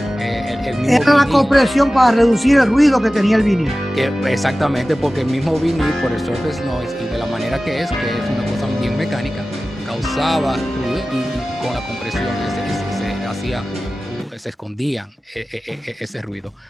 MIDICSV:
0, 0, Header, 1, 6, 480
1, 0, Start_track
1, 0, Tempo, 530504
1, 1385, Time_signature, 4, 2, 24, 8
1, 12871, End_track
2, 0, Start_track
2, 0, Title_t, "Electric slide guitar"
2, 0, Program_c, 0, 29
2, 0, Note_on_c, 0, 75, 84
2, 152, Note_off_c, 0, 75, 0
2, 161, Note_on_c, 0, 77, 89
2, 658, Note_on_c, 0, 75, 85
2, 667, Note_off_c, 0, 77, 0
2, 906, Note_on_c, 0, 71, 67
2, 908, Note_off_c, 0, 75, 0
2, 1129, Note_off_c, 0, 71, 0
2, 1386, Note_on_c, 0, 75, 84
2, 1746, Note_on_c, 0, 72, 81
2, 1758, Note_off_c, 0, 75, 0
2, 2109, Note_off_c, 0, 72, 0
2, 2113, Note_on_c, 0, 70, 86
2, 2702, Note_off_c, 0, 70, 0
2, 2706, Note_on_c, 0, 68, 77
2, 3068, Note_on_c, 0, 70, 83
2, 3081, Note_off_c, 0, 68, 0
2, 3294, Note_off_c, 0, 70, 0
2, 3306, Note_on_c, 0, 71, 78
2, 4717, Note_off_c, 0, 71, 0
2, 5958, Note_on_c, 0, 72, 82
2, 6190, Note_off_c, 0, 72, 0
2, 6201, Note_on_c, 0, 72, 87
2, 6441, Note_on_c, 0, 74, 94
2, 6445, Note_off_c, 0, 72, 0
2, 6680, Note_off_c, 0, 74, 0
2, 6684, Note_on_c, 0, 75, 89
2, 7030, Note_off_c, 0, 75, 0
2, 7034, Note_on_c, 0, 77, 96
2, 7158, Note_off_c, 0, 77, 0
2, 7180, Note_on_c, 0, 74, 86
2, 8807, Note_off_c, 0, 74, 0
2, 9809, Note_on_c, 0, 75, 83
2, 10022, Note_off_c, 0, 75, 0
2, 10055, Note_on_c, 0, 75, 93
2, 10265, Note_off_c, 0, 75, 0
2, 10305, Note_on_c, 0, 77, 100
2, 10533, Note_off_c, 0, 77, 0
2, 10535, Note_on_c, 0, 79, 98
2, 10581, Note_off_c, 0, 79, 0
2, 10588, Note_on_c, 0, 77, 79
2, 10643, Note_off_c, 0, 77, 0
2, 10650, Note_on_c, 0, 79, 102
2, 10859, Note_off_c, 0, 79, 0
2, 10866, Note_on_c, 0, 80, 106
2, 10990, Note_off_c, 0, 80, 0
2, 10996, Note_on_c, 0, 77, 85
2, 12632, Note_off_c, 0, 77, 0
2, 12871, End_track
3, 0, Start_track
3, 0, Title_t, "Transistor combo organ"
3, 0, Program_c, 1, 18
3, 0, Note_on_c, 1, 59, 58
3, 0, Note_on_c, 1, 63, 49
3, 0, Note_on_c, 1, 71, 67
3, 1368, Note_off_c, 1, 59, 0
3, 1368, Note_on_c, 1, 60, 53
3, 1369, Note_off_c, 1, 71, 0
3, 1369, Note_on_c, 1, 72, 60
3, 1373, Note_on_c, 1, 51, 61
3, 3279, Note_off_c, 1, 63, 0
3, 3286, Note_off_c, 1, 60, 0
3, 3286, Note_off_c, 1, 72, 0
3, 3288, Note_off_c, 1, 51, 0
3, 3302, Note_on_c, 1, 59, 49
3, 3307, Note_on_c, 1, 62, 51
3, 3308, Note_on_c, 1, 71, 60
3, 3309, Note_on_c, 1, 55, 56
3, 5212, Note_off_c, 1, 59, 0
3, 5215, Note_off_c, 1, 62, 0
3, 5215, Note_off_c, 1, 71, 0
3, 5216, Note_off_c, 1, 55, 0
3, 5222, Note_on_c, 1, 60, 55
3, 5223, Note_on_c, 1, 53, 64
3, 5225, Note_on_c, 1, 68, 74
3, 5229, Note_on_c, 1, 56, 54
3, 7128, Note_off_c, 1, 53, 0
3, 7128, Note_off_c, 1, 60, 0
3, 7129, Note_off_c, 1, 68, 0
3, 7139, Note_on_c, 1, 59, 58
3, 7140, Note_on_c, 1, 71, 74
3, 7143, Note_on_c, 1, 63, 60
3, 9030, Note_off_c, 1, 56, 0
3, 9043, Note_off_c, 1, 59, 0
3, 9043, Note_off_c, 1, 71, 0
3, 9045, Note_off_c, 1, 63, 0
3, 9065, Note_on_c, 1, 63, 59
3, 9066, Note_on_c, 1, 55, 58
3, 9067, Note_on_c, 1, 72, 72
3, 9071, Note_on_c, 1, 60, 66
3, 10965, Note_off_c, 1, 63, 0
3, 10966, Note_off_c, 1, 72, 0
3, 10968, Note_off_c, 1, 60, 0
3, 10972, Note_on_c, 1, 59, 56
3, 10972, Note_on_c, 1, 71, 67
3, 10975, Note_on_c, 1, 62, 57
3, 12865, Note_off_c, 1, 55, 0
3, 12871, Note_off_c, 1, 59, 0
3, 12871, Note_off_c, 1, 62, 0
3, 12871, Note_off_c, 1, 71, 0
3, 12871, End_track
4, 0, Start_track
4, 0, Title_t, "Clean electric guitar"
4, 0, Program_c, 2, 27
4, 0, Note_on_c, 2, 44, 76
4, 0, Note_on_c, 2, 51, 74
4, 0, Note_on_c, 2, 56, 78
4, 0, Note_on_c, 2, 59, 90
4, 0, Note_on_c, 2, 63, 92
4, 0, Note_on_c, 2, 68, 83
4, 1371, Note_off_c, 2, 51, 0
4, 1374, Note_off_c, 2, 44, 0
4, 1374, Note_off_c, 2, 56, 0
4, 1375, Note_on_c, 2, 48, 85
4, 1377, Note_off_c, 2, 63, 0
4, 1377, Note_on_c, 2, 55, 78
4, 1382, Note_off_c, 2, 59, 0
4, 1382, Note_off_c, 2, 68, 0
4, 1387, Note_on_c, 2, 60, 87
4, 1388, Note_on_c, 2, 63, 81
4, 1395, Note_on_c, 2, 67, 93
4, 3294, Note_off_c, 2, 48, 0
4, 3295, Note_off_c, 2, 55, 0
4, 3300, Note_off_c, 2, 60, 0
4, 3300, Note_off_c, 2, 63, 0
4, 3304, Note_off_c, 2, 67, 0
4, 3317, Note_on_c, 2, 43, 78
4, 3322, Note_on_c, 2, 50, 77
4, 3326, Note_on_c, 2, 55, 78
4, 3327, Note_on_c, 2, 59, 81
4, 3336, Note_on_c, 2, 62, 84
4, 3337, Note_on_c, 2, 67, 93
4, 5224, Note_off_c, 2, 43, 0
4, 5227, Note_off_c, 2, 50, 0
4, 5229, Note_off_c, 2, 55, 0
4, 5230, Note_off_c, 2, 59, 0
4, 5234, Note_off_c, 2, 62, 0
4, 5234, Note_off_c, 2, 67, 0
4, 5240, Note_on_c, 2, 53, 84
4, 5252, Note_on_c, 2, 60, 84
4, 5257, Note_on_c, 2, 65, 99
4, 5265, Note_on_c, 2, 68, 94
4, 7142, Note_off_c, 2, 53, 0
4, 7148, Note_off_c, 2, 60, 0
4, 7150, Note_off_c, 2, 65, 0
4, 7154, Note_off_c, 2, 68, 0
4, 7156, Note_on_c, 2, 44, 91
4, 7161, Note_on_c, 2, 51, 87
4, 7168, Note_on_c, 2, 56, 88
4, 7168, Note_on_c, 2, 59, 98
4, 7169, Note_on_c, 2, 63, 90
4, 7176, Note_on_c, 2, 68, 107
4, 9056, Note_off_c, 2, 44, 0
4, 9059, Note_off_c, 2, 51, 0
4, 9062, Note_off_c, 2, 56, 0
4, 9062, Note_off_c, 2, 59, 0
4, 9063, Note_off_c, 2, 63, 0
4, 9066, Note_off_c, 2, 68, 0
4, 9078, Note_on_c, 2, 48, 82
4, 9086, Note_on_c, 2, 55, 89
4, 9088, Note_on_c, 2, 60, 86
4, 9090, Note_on_c, 2, 63, 95
4, 9094, Note_on_c, 2, 67, 95
4, 10976, Note_off_c, 2, 48, 0
4, 10978, Note_off_c, 2, 55, 0
4, 10981, Note_off_c, 2, 60, 0
4, 10982, Note_off_c, 2, 63, 0
4, 10984, Note_off_c, 2, 67, 0
4, 10984, Note_on_c, 2, 43, 83
4, 10989, Note_on_c, 2, 55, 90
4, 10990, Note_on_c, 2, 50, 94
4, 10995, Note_on_c, 2, 59, 88
4, 11001, Note_on_c, 2, 62, 91
4, 11002, Note_on_c, 2, 67, 85
4, 12871, Note_off_c, 2, 43, 0
4, 12871, Note_off_c, 2, 50, 0
4, 12871, Note_off_c, 2, 55, 0
4, 12871, Note_off_c, 2, 59, 0
4, 12871, Note_off_c, 2, 62, 0
4, 12871, Note_off_c, 2, 67, 0
4, 12871, End_track
5, 0, Start_track
5, 0, Title_t, "Fingered electric bass"
5, 0, Program_c, 3, 33
5, 0, Note_on_c, 3, 44, 78
5, 299, Note_on_c, 3, 29, 90
5, 312, Note_off_c, 3, 44, 0
5, 528, Note_off_c, 3, 29, 0
5, 655, Note_on_c, 3, 32, 87
5, 887, Note_off_c, 3, 32, 0
5, 1014, Note_on_c, 3, 43, 87
5, 1361, Note_off_c, 3, 43, 0
5, 1381, Note_on_c, 3, 36, 96
5, 1840, Note_off_c, 3, 36, 0
5, 1861, Note_on_c, 3, 48, 74
5, 2228, Note_on_c, 3, 34, 90
5, 2241, Note_off_c, 3, 48, 0
5, 2457, Note_off_c, 3, 34, 0
5, 2581, Note_on_c, 3, 36, 99
5, 2814, Note_off_c, 3, 36, 0
5, 2938, Note_on_c, 3, 34, 75
5, 3287, Note_off_c, 3, 34, 0
5, 3315, Note_on_c, 3, 31, 101
5, 3770, Note_off_c, 3, 31, 0
5, 3787, Note_on_c, 3, 43, 77
5, 4156, Note_on_c, 3, 29, 97
5, 4169, Note_off_c, 3, 43, 0
5, 4384, Note_off_c, 3, 29, 0
5, 4511, Note_on_c, 3, 31, 93
5, 4741, Note_off_c, 3, 31, 0
5, 4873, Note_on_c, 3, 29, 80
5, 5216, Note_off_c, 3, 29, 0
5, 5238, Note_on_c, 3, 29, 97
5, 5465, Note_off_c, 3, 29, 0
5, 5470, Note_on_c, 3, 36, 83
5, 5587, Note_off_c, 3, 36, 0
5, 5592, Note_on_c, 3, 29, 92
5, 5708, Note_off_c, 3, 29, 0
5, 5719, Note_on_c, 3, 29, 82
5, 5825, Note_off_c, 3, 29, 0
5, 5830, Note_on_c, 3, 29, 80
5, 5940, Note_off_c, 3, 29, 0
5, 5945, Note_on_c, 3, 41, 76
5, 6178, Note_off_c, 3, 41, 0
5, 7153, Note_on_c, 3, 32, 103
5, 7380, Note_off_c, 3, 32, 0
5, 7385, Note_on_c, 3, 39, 83
5, 7503, Note_off_c, 3, 39, 0
5, 7508, Note_on_c, 3, 32, 86
5, 7615, Note_off_c, 3, 32, 0
5, 7621, Note_on_c, 3, 32, 89
5, 7740, Note_off_c, 3, 32, 0
5, 7747, Note_on_c, 3, 32, 82
5, 7863, Note_off_c, 3, 32, 0
5, 7872, Note_on_c, 3, 44, 85
5, 8099, Note_off_c, 3, 44, 0
5, 9071, Note_on_c, 3, 36, 100
5, 9298, Note_off_c, 3, 36, 0
5, 9312, Note_on_c, 3, 43, 87
5, 9424, Note_off_c, 3, 43, 0
5, 9429, Note_on_c, 3, 36, 94
5, 9540, Note_off_c, 3, 36, 0
5, 9545, Note_on_c, 3, 36, 87
5, 9660, Note_off_c, 3, 36, 0
5, 9667, Note_on_c, 3, 36, 80
5, 9772, Note_off_c, 3, 36, 0
5, 9778, Note_on_c, 3, 48, 86
5, 10010, Note_off_c, 3, 48, 0
5, 10982, Note_on_c, 3, 31, 97
5, 11204, Note_off_c, 3, 31, 0
5, 11209, Note_on_c, 3, 38, 93
5, 11325, Note_off_c, 3, 38, 0
5, 11330, Note_on_c, 3, 31, 88
5, 11436, Note_off_c, 3, 31, 0
5, 11441, Note_on_c, 3, 31, 84
5, 11561, Note_off_c, 3, 31, 0
5, 11567, Note_on_c, 3, 31, 81
5, 11677, Note_off_c, 3, 31, 0
5, 11682, Note_on_c, 3, 43, 85
5, 11920, Note_off_c, 3, 43, 0
5, 12871, End_track
6, 0, Start_track
6, 0, Title_t, "Drums"
6, 58, Note_on_c, 9, 36, 65
6, 148, Note_off_c, 9, 36, 0
6, 175, Note_on_c, 9, 42, 53
6, 266, Note_off_c, 9, 42, 0
6, 298, Note_on_c, 9, 36, 72
6, 389, Note_off_c, 9, 36, 0
6, 419, Note_on_c, 9, 42, 77
6, 509, Note_off_c, 9, 42, 0
6, 536, Note_on_c, 9, 36, 79
6, 626, Note_off_c, 9, 36, 0
6, 652, Note_on_c, 9, 42, 52
6, 660, Note_on_c, 9, 38, 31
6, 743, Note_off_c, 9, 42, 0
6, 750, Note_off_c, 9, 38, 0
6, 890, Note_on_c, 9, 42, 70
6, 897, Note_on_c, 9, 38, 96
6, 980, Note_off_c, 9, 42, 0
6, 987, Note_off_c, 9, 38, 0
6, 1137, Note_on_c, 9, 42, 55
6, 1139, Note_on_c, 9, 36, 71
6, 1227, Note_off_c, 9, 42, 0
6, 1229, Note_off_c, 9, 36, 0
6, 1379, Note_on_c, 9, 42, 91
6, 1380, Note_on_c, 9, 36, 104
6, 1470, Note_off_c, 9, 36, 0
6, 1470, Note_off_c, 9, 42, 0
6, 1615, Note_on_c, 9, 42, 57
6, 1621, Note_on_c, 9, 36, 81
6, 1706, Note_off_c, 9, 42, 0
6, 1712, Note_off_c, 9, 36, 0
6, 1859, Note_on_c, 9, 42, 90
6, 1867, Note_on_c, 9, 38, 97
6, 1950, Note_off_c, 9, 42, 0
6, 1957, Note_off_c, 9, 38, 0
6, 1987, Note_on_c, 9, 36, 78
6, 2077, Note_off_c, 9, 36, 0
6, 2098, Note_on_c, 9, 42, 56
6, 2189, Note_off_c, 9, 42, 0
6, 2227, Note_on_c, 9, 36, 77
6, 2317, Note_off_c, 9, 36, 0
6, 2348, Note_on_c, 9, 42, 81
6, 2438, Note_off_c, 9, 42, 0
6, 2469, Note_on_c, 9, 36, 80
6, 2560, Note_off_c, 9, 36, 0
6, 2593, Note_on_c, 9, 42, 55
6, 2684, Note_off_c, 9, 42, 0
6, 2834, Note_on_c, 9, 42, 71
6, 2841, Note_on_c, 9, 38, 101
6, 2924, Note_off_c, 9, 42, 0
6, 2932, Note_off_c, 9, 38, 0
6, 3073, Note_on_c, 9, 42, 60
6, 3074, Note_on_c, 9, 36, 75
6, 3163, Note_off_c, 9, 42, 0
6, 3165, Note_off_c, 9, 36, 0
6, 3316, Note_on_c, 9, 36, 97
6, 3322, Note_on_c, 9, 38, 57
6, 3406, Note_off_c, 9, 36, 0
6, 3412, Note_off_c, 9, 38, 0
6, 3570, Note_on_c, 9, 38, 54
6, 3660, Note_off_c, 9, 38, 0
6, 3807, Note_on_c, 9, 38, 65
6, 3897, Note_off_c, 9, 38, 0
6, 4047, Note_on_c, 9, 38, 62
6, 4137, Note_off_c, 9, 38, 0
6, 4288, Note_on_c, 9, 38, 78
6, 4378, Note_off_c, 9, 38, 0
6, 4410, Note_on_c, 9, 38, 59
6, 4500, Note_off_c, 9, 38, 0
6, 4532, Note_on_c, 9, 38, 74
6, 4622, Note_off_c, 9, 38, 0
6, 4643, Note_on_c, 9, 38, 63
6, 4733, Note_off_c, 9, 38, 0
6, 4763, Note_on_c, 9, 38, 76
6, 4853, Note_off_c, 9, 38, 0
6, 4883, Note_on_c, 9, 38, 76
6, 4973, Note_off_c, 9, 38, 0
6, 5004, Note_on_c, 9, 38, 80
6, 5094, Note_off_c, 9, 38, 0
6, 5121, Note_on_c, 9, 38, 82
6, 5211, Note_off_c, 9, 38, 0
6, 5236, Note_on_c, 9, 49, 126
6, 5239, Note_on_c, 9, 36, 124
6, 5327, Note_off_c, 9, 49, 0
6, 5329, Note_off_c, 9, 36, 0
6, 5362, Note_on_c, 9, 38, 31
6, 5453, Note_off_c, 9, 38, 0
6, 5477, Note_on_c, 9, 51, 75
6, 5568, Note_off_c, 9, 51, 0
6, 5719, Note_on_c, 9, 51, 101
6, 5726, Note_on_c, 9, 38, 117
6, 5809, Note_off_c, 9, 51, 0
6, 5816, Note_off_c, 9, 38, 0
6, 5955, Note_on_c, 9, 64, 77
6, 5956, Note_on_c, 9, 51, 69
6, 6046, Note_off_c, 9, 51, 0
6, 6046, Note_off_c, 9, 64, 0
6, 6080, Note_on_c, 9, 36, 84
6, 6170, Note_off_c, 9, 36, 0
6, 6198, Note_on_c, 9, 51, 107
6, 6288, Note_off_c, 9, 51, 0
6, 6324, Note_on_c, 9, 63, 78
6, 6414, Note_off_c, 9, 63, 0
6, 6433, Note_on_c, 9, 51, 76
6, 6436, Note_on_c, 9, 36, 91
6, 6524, Note_off_c, 9, 51, 0
6, 6526, Note_off_c, 9, 36, 0
6, 6557, Note_on_c, 9, 63, 67
6, 6557, Note_on_c, 9, 64, 71
6, 6648, Note_off_c, 9, 63, 0
6, 6648, Note_off_c, 9, 64, 0
6, 6672, Note_on_c, 9, 51, 89
6, 6679, Note_on_c, 9, 38, 111
6, 6762, Note_off_c, 9, 51, 0
6, 6769, Note_off_c, 9, 38, 0
6, 6796, Note_on_c, 9, 36, 81
6, 6886, Note_off_c, 9, 36, 0
6, 6913, Note_on_c, 9, 51, 78
6, 6923, Note_on_c, 9, 64, 85
6, 7003, Note_off_c, 9, 51, 0
6, 7014, Note_off_c, 9, 64, 0
6, 7042, Note_on_c, 9, 63, 68
6, 7133, Note_off_c, 9, 63, 0
6, 7151, Note_on_c, 9, 51, 102
6, 7155, Note_on_c, 9, 36, 118
6, 7242, Note_off_c, 9, 51, 0
6, 7246, Note_off_c, 9, 36, 0
6, 7392, Note_on_c, 9, 51, 67
6, 7482, Note_off_c, 9, 51, 0
6, 7639, Note_on_c, 9, 51, 109
6, 7646, Note_on_c, 9, 38, 112
6, 7729, Note_off_c, 9, 51, 0
6, 7736, Note_off_c, 9, 38, 0
6, 7879, Note_on_c, 9, 64, 73
6, 7882, Note_on_c, 9, 51, 71
6, 7970, Note_off_c, 9, 64, 0
6, 7973, Note_off_c, 9, 51, 0
6, 7999, Note_on_c, 9, 36, 84
6, 8090, Note_off_c, 9, 36, 0
6, 8120, Note_on_c, 9, 51, 103
6, 8211, Note_off_c, 9, 51, 0
6, 8249, Note_on_c, 9, 63, 69
6, 8340, Note_off_c, 9, 63, 0
6, 8360, Note_on_c, 9, 36, 83
6, 8365, Note_on_c, 9, 51, 72
6, 8450, Note_off_c, 9, 36, 0
6, 8456, Note_off_c, 9, 51, 0
6, 8483, Note_on_c, 9, 63, 71
6, 8483, Note_on_c, 9, 64, 61
6, 8574, Note_off_c, 9, 63, 0
6, 8574, Note_off_c, 9, 64, 0
6, 8597, Note_on_c, 9, 51, 96
6, 8604, Note_on_c, 9, 38, 106
6, 8687, Note_off_c, 9, 51, 0
6, 8694, Note_off_c, 9, 38, 0
6, 8717, Note_on_c, 9, 36, 82
6, 8808, Note_off_c, 9, 36, 0
6, 8836, Note_on_c, 9, 51, 74
6, 8842, Note_on_c, 9, 64, 73
6, 8844, Note_on_c, 9, 38, 35
6, 8927, Note_off_c, 9, 51, 0
6, 8933, Note_off_c, 9, 64, 0
6, 8934, Note_off_c, 9, 38, 0
6, 8969, Note_on_c, 9, 63, 62
6, 9059, Note_off_c, 9, 63, 0
6, 9073, Note_on_c, 9, 49, 100
6, 9075, Note_on_c, 9, 36, 117
6, 9163, Note_off_c, 9, 49, 0
6, 9165, Note_off_c, 9, 36, 0
6, 9313, Note_on_c, 9, 51, 79
6, 9320, Note_on_c, 9, 38, 33
6, 9403, Note_off_c, 9, 51, 0
6, 9410, Note_off_c, 9, 38, 0
6, 9543, Note_on_c, 9, 51, 115
6, 9551, Note_on_c, 9, 38, 118
6, 9634, Note_off_c, 9, 51, 0
6, 9641, Note_off_c, 9, 38, 0
6, 9787, Note_on_c, 9, 51, 68
6, 9809, Note_on_c, 9, 64, 68
6, 9877, Note_off_c, 9, 51, 0
6, 9900, Note_off_c, 9, 64, 0
6, 9909, Note_on_c, 9, 36, 81
6, 10000, Note_off_c, 9, 36, 0
6, 10030, Note_on_c, 9, 51, 113
6, 10120, Note_off_c, 9, 51, 0
6, 10156, Note_on_c, 9, 38, 38
6, 10165, Note_on_c, 9, 63, 71
6, 10247, Note_off_c, 9, 38, 0
6, 10256, Note_off_c, 9, 63, 0
6, 10262, Note_on_c, 9, 51, 80
6, 10265, Note_on_c, 9, 36, 80
6, 10353, Note_off_c, 9, 51, 0
6, 10356, Note_off_c, 9, 36, 0
6, 10396, Note_on_c, 9, 63, 80
6, 10396, Note_on_c, 9, 64, 68
6, 10486, Note_off_c, 9, 63, 0
6, 10486, Note_off_c, 9, 64, 0
6, 10495, Note_on_c, 9, 51, 94
6, 10502, Note_on_c, 9, 38, 107
6, 10585, Note_off_c, 9, 51, 0
6, 10592, Note_off_c, 9, 38, 0
6, 10621, Note_on_c, 9, 36, 81
6, 10712, Note_off_c, 9, 36, 0
6, 10739, Note_on_c, 9, 51, 85
6, 10746, Note_on_c, 9, 38, 38
6, 10750, Note_on_c, 9, 64, 74
6, 10829, Note_off_c, 9, 51, 0
6, 10837, Note_off_c, 9, 38, 0
6, 10840, Note_off_c, 9, 64, 0
6, 10867, Note_on_c, 9, 63, 69
6, 10958, Note_off_c, 9, 63, 0
6, 10970, Note_on_c, 9, 51, 105
6, 10980, Note_on_c, 9, 36, 121
6, 11061, Note_off_c, 9, 51, 0
6, 11071, Note_off_c, 9, 36, 0
6, 11217, Note_on_c, 9, 51, 76
6, 11228, Note_on_c, 9, 63, 74
6, 11308, Note_off_c, 9, 51, 0
6, 11318, Note_off_c, 9, 63, 0
6, 11455, Note_on_c, 9, 51, 99
6, 11463, Note_on_c, 9, 38, 111
6, 11546, Note_off_c, 9, 51, 0
6, 11553, Note_off_c, 9, 38, 0
6, 11693, Note_on_c, 9, 51, 71
6, 11697, Note_on_c, 9, 64, 72
6, 11784, Note_off_c, 9, 51, 0
6, 11787, Note_off_c, 9, 64, 0
6, 11819, Note_on_c, 9, 36, 79
6, 11909, Note_off_c, 9, 36, 0
6, 11931, Note_on_c, 9, 51, 96
6, 12022, Note_off_c, 9, 51, 0
6, 12059, Note_on_c, 9, 63, 71
6, 12149, Note_off_c, 9, 63, 0
6, 12173, Note_on_c, 9, 51, 69
6, 12178, Note_on_c, 9, 36, 90
6, 12264, Note_off_c, 9, 51, 0
6, 12268, Note_off_c, 9, 36, 0
6, 12299, Note_on_c, 9, 63, 76
6, 12299, Note_on_c, 9, 64, 59
6, 12389, Note_off_c, 9, 63, 0
6, 12389, Note_off_c, 9, 64, 0
6, 12415, Note_on_c, 9, 51, 90
6, 12423, Note_on_c, 9, 38, 111
6, 12506, Note_off_c, 9, 51, 0
6, 12513, Note_off_c, 9, 38, 0
6, 12538, Note_on_c, 9, 36, 81
6, 12629, Note_off_c, 9, 36, 0
6, 12653, Note_on_c, 9, 64, 74
6, 12657, Note_on_c, 9, 51, 79
6, 12664, Note_on_c, 9, 38, 36
6, 12743, Note_off_c, 9, 64, 0
6, 12747, Note_off_c, 9, 51, 0
6, 12755, Note_off_c, 9, 38, 0
6, 12786, Note_on_c, 9, 63, 67
6, 12871, Note_off_c, 9, 63, 0
6, 12871, End_track
0, 0, End_of_file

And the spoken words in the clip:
eh, Era la compresión para reducir el ruido que tenía el vinil. Que, exactamente, porque el mismo vinil, por el surface noise y de la manera que es, que es una cosa bien mecánica, causaba ruido y con la compresión ese, se hacía, se escondía e, e, e, ese ruido.